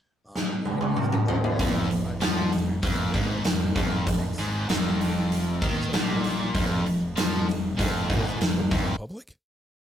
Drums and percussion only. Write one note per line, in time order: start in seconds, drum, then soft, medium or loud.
0.35 snare medium
0.65 high tom medium
0.81 high tom medium
0.97 mid tom medium
1.12 mid tom medium
1.28 floor tom loud
1.44 floor tom medium
1.59 kick loud
1.59 open hi-hat medium
1.91 open hi-hat soft
2.21 snare loud
2.21 open hi-hat medium
2.52 open hi-hat soft
2.83 kick loud
2.83 open hi-hat medium
3.14 kick medium
3.14 open hi-hat soft
3.44 snare loud
3.44 open hi-hat medium
3.76 kick loud
3.76 open hi-hat medium
4.07 kick medium
4.07 open hi-hat medium
4.38 open hi-hat soft
4.69 snare loud
4.69 open hi-hat medium
5.01 open hi-hat soft
5.32 open hi-hat medium
5.62 kick loud
5.62 open hi-hat soft
5.93 snare loud
5.93 open hi-hat medium
6.24 open hi-hat soft
6.55 kick loud
6.55 open hi-hat medium
6.86 open hi-hat soft
7.17 snare loud
7.17 open hi-hat medium
7.49 open hi-hat soft
7.79 kick medium
7.79 open hi-hat medium
8.10 kick loud
8.10 open hi-hat soft
8.41 snare loud
8.41 open hi-hat medium
8.71 kick loud
8.71 open hi-hat soft